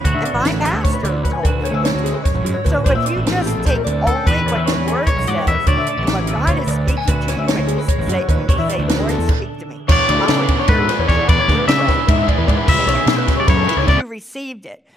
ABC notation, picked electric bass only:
X:1
M:7/8
L:1/16
Q:1/4=150
K:Emix
V:1 name="Picked electric bass" clef=bass
D,, D, z A,,, A,,,3 D,,2 z D,,2 z2 | D,,3 D,,2 D,,2 z2 A,,, F,, z D,, z | _B,,, _B,, z A,,, A,,,3 B,,,2 z D,,2 z2 | E,,3 E,,2 E,,2 z2 B,,, G,, z E,, z |
D,, D, z A,,, A,,,3 D,,2 z D,,2 z2 | D,,3 D,,2 D,,2 z2 A,,, F,, z _E,, z | E,, E, z D,, D,,3 E,, z6 | E,, z D,, z C,2 z2 G,,2 z E,, E,, z |
E,, z D,, z C,2 z2 G,,2 z E,, G,, z | C,, z B,,, z B,,2 z2 F,,2 z C,, C,, z |]